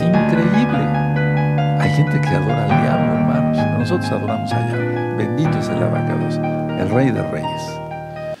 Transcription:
harp
Already playing: D#1 D#2 A#2 A#3 A#4 D#5 G5 A#5
0.13 D2 G#5
0.35 B4
0.42 D3
0.54 G#5
0.69 B3
0.74 F5
0.94 G#5
1.16 B4
1.37 G#5
1.58 F5
1.82 B5
2.07 B4
2.26 G#5
2.49 F5
2.69 D#1 D#2 G5
2.90 A#4
2.99 A#3
3.14 G5
3.34 D#5
3.58 G#2 G#5
3.80 C5
3.89 C4
4.04 G#5
4.28 F5
4.50 A#2 G#5
4.73 B4
4.80 D4
4.96 G#5
5.20 D5
5.44 D#1 D#2 G5
5.69 A#4
5.77 A#2
5.95 G5
6.09 D#4
6.20 D#5
6.43 G5
6.69 A#4
6.92 G5
7.16 D#5
7.43 A#5
7.67 A#4
7.91 G5
8.16 D#5

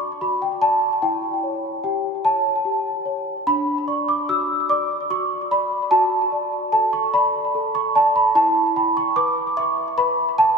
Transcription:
celesta
Already playing: D4 F#4 D5 A5 B5 C#6 D6
0.21 F#4 B5
0.42 G5
0.62 D5 A5
1.02 E4 G5
1.43 C#5
1.84 G4 G5
2.25 C#5 A5
2.65 G4
3.05 C#5
3.47 D4 B5
3.88 D5 C#6
4.08 D6
4.29 F#4 E6
4.69 D5 D6
5.10 F#4 C#6
5.51 D5 B5
5.91 F#4 A5
6.32 D5
6.72 A4 A5
6.93 C#6
7.14 D5 B5
7.55 A4
7.75 C#6
7.95 D5 A5
8.16 B5
8.35 E4 A5
8.76 G5 B5
8.97 C#6
9.16 B4 D6
9.57 E5 C#6
9.98 B4 B5
10.38 G5 A5

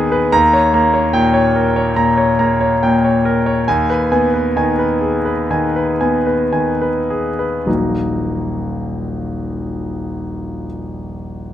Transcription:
grand piano
Already playing: D#3 B3 G#4 B4 G#5
0.12 B4
0.32 D#2 A#5
0.53 C#5
0.74 A#3 A#5
0.94 C#5
1.13 A#2 G5
1.34 C#5
1.56 A#4
1.76 C#5
1.96 A#2 A#5
2.17 C#5
2.39 A#3 A#5
2.61 C#5
2.83 A#2 G5
3.04 C#5
3.25 A#4
3.46 C#5
3.68 D#2 G#5
3.90 B4
4.12 B3 G#5
4.34 B4
4.56 D#3 G#5
4.79 B4
5.01 G#4
5.25 B4
5.51 D#3 G#5
5.76 B4
6.01 B3 G#5
6.27 B4
6.53 D#3 G#5
6.82 B4
7.10 G#4
7.39 B4
7.66 D#1 A#1 F#3 A#3 D#4 F#4

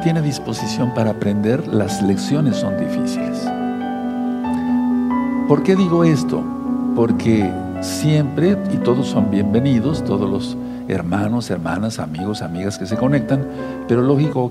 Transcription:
grand piano
Already playing: D2 A3 D4 F#4 F#5 G5
0.18 A3
0.39 F#4
0.59 A2 A5
0.81 A3
1.03 F#4
1.26 D4
1.48 A3
1.68 F#4
1.88 G2 G5
2.12 B3
2.32 G4
2.52 D4 D5
2.77 B3
2.97 G4
3.17 D3 E5
3.39 B3
3.47 F#5
3.60 G4
3.81 D4 G5
4.03 B3
4.24 G4
4.44 E2 A5
4.68 B3
4.91 G4
5.10 C#4 B5
5.36 B3
5.57 G4
5.76 E2 C#6
6.00 B3
6.23 G4
6.45 C#4
6.66 B3
6.88 G4
7.10 F#2
7.33 A#3
7.41 F#5
7.55 F#4
7.75 C#4 E5
8.00 A#3
8.25 F#4
8.46 G2 D5
8.70 B3
8.81 B4
8.94 B3 F#4
9.16 F#2 E5
9.43 A#3
9.53 C#5
9.68 C#4 G4
9.89 B1 B3 D4 F#4 B4
12.18 F#5
12.56 E5
12.91 D2 D5
13.27 A3 C4 F#4
13.58 A3 C4 F#4 C5
13.93 A3 C4 F#4
14.24 A2 B4

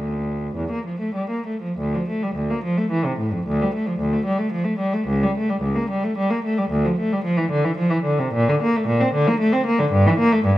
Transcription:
cello
Already playing: D2
0.56 E2
0.71 A#3
0.86 F3
1.00 A3
1.15 G3
1.30 A#3
1.47 A3
1.62 F3
1.78 D2
1.94 F3
2.08 A3
2.23 G3
2.35 D2
2.50 A#3
2.64 F3
2.77 A3
2.91 E3
3.05 C3
3.18 A2
3.32 F2
3.47 D2
3.62 G3
3.74 A3
3.86 F3
4.00 D2
4.13 A3
4.25 G3
4.38 A3
4.52 F3
4.64 A3
4.79 G3
4.93 A3
5.08 C#2
5.23 G3
5.37 A3
5.50 G3
5.62 C#2
5.76 A#3
5.90 G3
6.04 A3
6.17 G3
6.30 A#3
6.45 A3
6.58 G3
6.70 D2
6.85 F3
6.99 A3
7.13 G3
7.24 F3
7.37 E3
7.51 D3
7.65 E3
7.77 F3
7.90 E3
8.04 D3
8.19 C3
8.34 A#2
8.49 D3
8.62 A#3
8.76 A3
8.87 A#2
9.01 C4
9.14 D3
9.28 A#3
9.39 A3
9.53 C4
9.66 A#3
9.79 D3
9.92 G2
10.07 E3
10.19 A#3
10.33 A3
10.45 G2

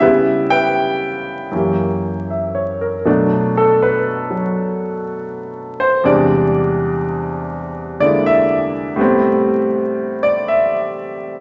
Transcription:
grand piano
0.00 C#3 G3 B3 E4 G4 B4 E5
0.50 B4 E5 G5
1.51 F#2 E3 A#3
1.56 G4
2.30 E5
2.55 C#5
2.81 A#4
3.05 B2 F#3 A3 D4
3.57 A4
3.83 B4
4.31 F#3
5.80 C5
6.04 E2 C3 G3 G#3 D4 D5
8.00 D3 G#3 A#3 E4 D5
8.26 E5
8.96 A2 G3 B3
9.01 C4
10.23 D5
10.48 E5

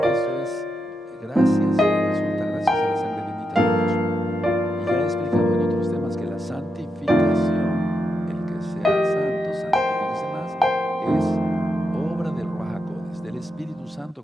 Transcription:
grand piano
Already playing: A#4 C#5
0.03 F4 D5
1.35 G#2 F3 C4
1.79 G#4 D#5
2.67 A#4 G5
3.56 G2 F3 A#3 A4 F5
4.43 F4 D5
4.87 F4 D5
5.33 G2 F3 A#3
7.08 F2 D#3 A3 F4 D5
8.85 G4 D#5
9.73 C5 G5
10.62 C5 G5
11.07 F2 D#3 A3

